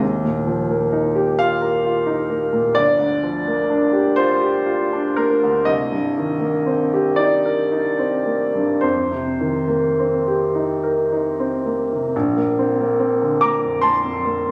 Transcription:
0.00 2.69 D#2 soft
0.25 0.62 A#2 soft
0.47 0.85 F3 soft
0.71 1.08 A#3 soft
0.93 1.30 D#4 soft
1.15 1.53 G4 soft
1.39 1.77 F4 soft
1.39 2.74 F5 medium
1.61 1.98 A#4 soft
1.85 2.21 F4 soft
2.06 2.43 D#4 soft
2.30 2.66 A#3 soft
2.53 2.75 A#2 soft
2.75 5.65 G1 soft
2.75 4.15 D5 medium
2.99 3.35 D2 soft
3.23 3.59 F3 soft
3.48 3.83 A#3 soft
3.70 4.07 D4 soft
3.93 4.30 G4 soft
4.16 4.56 F4 medium
4.16 5.17 C5 medium
4.41 4.81 G4 soft
4.66 5.07 F4 soft
4.93 5.34 D4 soft
5.16 5.58 A#3 soft
5.16 5.68 A#4 medium
5.43 5.68 D2 soft
5.65 8.78 C2 medium
5.65 7.16 D#5 medium
5.92 6.32 G2 soft
6.18 6.57 D#3 soft
6.40 6.81 A#3 soft
6.66 7.07 C4 soft
6.94 7.34 G4 soft
7.16 7.61 D#4 soft
7.16 8.82 D5 medium
7.46 7.88 A#4 soft
7.72 8.16 D#4 soft
7.99 8.43 C4 soft
8.26 8.71 A#3 soft
8.54 8.83 G2 soft
8.81 12.10 F2 soft
8.81 11.64 C5 medium
9.11 9.57 C3 soft
9.41 9.86 D#3 soft
9.68 10.14 A#3 soft
9.99 10.43 C4 soft
10.28 10.71 G4 soft
10.55 10.98 D#4 soft
10.83 11.27 A#4 soft
11.12 11.55 D#4 soft
11.40 11.82 C4 soft
11.66 12.06 A#3 soft
11.93 12.15 C3 soft
12.16 14.51 A#1 soft
12.37 12.71 A#3 soft
12.59 12.92 C4 soft
12.81 13.14 A#3 soft
12.99 13.34 C4 soft
13.21 13.55 D3 soft
13.41 13.77 A#3 soft
13.41 13.82 A#5 medium
13.41 13.84 D6 medium
13.62 13.97 F2 soft
13.81 14.18 A#3 soft
13.81 14.51 A5 medium
13.81 14.51 C6 medium
14.05 14.39 F2 soft
14.25 14.51 A#3 soft
14.47 14.51 F2 soft

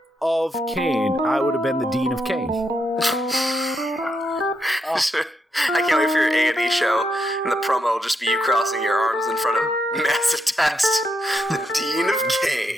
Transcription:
0.54 0.74 A#3 medium
0.77 1.18 C4 medium
1.19 1.38 D#4 medium
1.41 1.82 E4 medium
1.83 2.03 C4 medium
2.06 2.46 B3 medium
2.49 2.68 A3 medium
2.70 3.11 A#3 medium
3.12 3.31 B3 medium
3.33 3.74 C4 medium
3.77 3.96 D4 medium
3.98 4.39 E4 medium
4.40 4.52 G4 medium
5.68 5.88 F4 medium
5.91 6.50 D#4 medium
6.57 6.97 F4 medium
6.98 7.78 G4 medium
8.27 8.46 A4 loud
8.48 9.07 G4 medium
9.13 9.54 A4 medium
9.56 10.36 A#4 medium
10.83 11.03 A4 medium
11.05 11.64 G4 medium
11.70 12.11 A4 medium
12.12 12.45 C5 medium

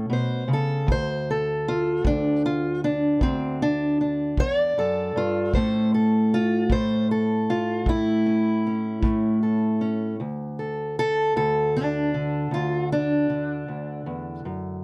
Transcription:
0.00 0.83 C#4 soft
0.00 0.12 A4 medium
0.10 0.47 B2 medium
0.10 0.51 C5 medium
0.48 0.88 C#3 medium
0.53 0.90 A4 medium
0.87 2.03 D2 medium
0.87 kick medium
0.92 1.29 C5 loud
1.30 2.45 A4 medium
1.68 2.06 F4 medium
2.04 3.20 D2 medium
2.04 2.45 D4 medium
2.04 kick medium
2.46 2.84 F4 medium
2.84 3.61 D4 medium
3.21 4.38 D2 medium
3.21 3.61 C4 medium
3.21 kick medium
3.62 4.00 D4 loud
4.01 5.16 D4 soft
4.37 4.77 E2 medium
4.37 4.58 C#5 loud
4.37 kick medium
4.58 5.54 D5 loud
4.78 5.15 F#2 medium
4.78 5.55 A4 medium
5.16 5.54 G2 medium
5.16 5.55 F4 medium
5.54 6.70 A2 medium
5.54 10.16 A3 medium
5.54 8.25 C#4 soft
5.54 5.93 C5 medium
5.54 kick medium
5.94 6.71 A4 medium
6.34 6.72 F4 loud
6.70 7.86 A2 medium
6.70 7.10 C5 loud
6.70 kick medium
7.11 7.88 A4 medium
7.50 7.88 F4 medium
7.86 9.02 A2 medium
7.86 9.42 E4 loud
7.86 kick medium
8.26 8.65 C#4 soft
8.67 9.80 C#4 soft
9.03 10.19 A2 medium
9.03 kick medium
9.43 10.15 A4 soft
9.81 10.15 C#4 soft
10.20 11.35 D2 medium
10.59 10.97 A4 soft
10.99 11.35 A4 loud
11.36 12.50 D2 medium
11.36 11.75 A4 medium
11.77 12.53 D4 medium
12.14 13.28 D3 soft
12.51 13.67 D2 medium
12.51 12.92 F4 medium
12.92 14.47 D4 loud
13.30 14.83 D3 soft
13.68 14.06 D2 medium
14.06 14.45 E2 medium
14.45 14.83 F#2 medium

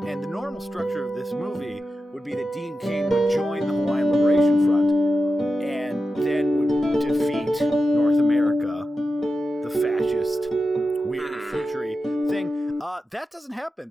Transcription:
0.00 0.73 G2 medium
0.00 2.82 G3 soft
0.00 0.79 B4 soft
0.78 1.50 G2 medium
0.78 2.31 B4 soft
1.31 3.35 B3 soft
1.55 2.27 G2 medium
2.31 3.03 G2 medium
2.31 2.83 B4 medium
2.82 3.59 G3 soft
2.82 3.10 D5 loud
3.07 3.80 G2 medium
3.07 3.35 A#4 medium
3.37 3.61 G4 medium
3.60 5.89 G3 soft
3.60 3.86 D4 medium
3.83 4.56 G2 medium
3.87 4.12 D4 medium
4.13 4.36 D4 medium
4.37 5.90 D4 loud
4.61 5.33 G2 medium
5.39 6.11 G2 medium
5.39 6.16 B3 soft
5.90 6.16 G3 soft
6.15 6.87 D2 medium
6.15 12.30 D3 soft
6.15 7.09 D4 soft
6.15 6.68 F#4 soft
6.15 6.69 A4 soft
6.69 6.82 F#4 soft
6.69 6.85 A4 medium
6.83 6.92 E4 medium
6.92 7.64 D2 medium
6.92 7.09 A4 medium
7.09 7.18 D4 medium
7.20 7.45 A4 medium
7.33 7.38 E4 medium
7.47 7.60 A4 medium
7.60 7.69 D4 medium
7.69 8.41 D2 medium
7.69 8.47 D4 loud
8.46 9.18 D2 medium
8.97 12.04 D4 soft
9.22 9.94 D2 medium
9.22 9.99 A4 medium
9.74 10.51 F#4 medium
9.99 10.71 D2 medium
9.99 11.53 A4 medium
10.51 12.27 F#4 medium
10.75 11.47 D2 medium
11.53 12.25 D2 medium
11.53 12.27 A4 medium
12.04 12.80 D4 medium
12.29 12.80 D2 medium
12.29 12.80 A4 medium

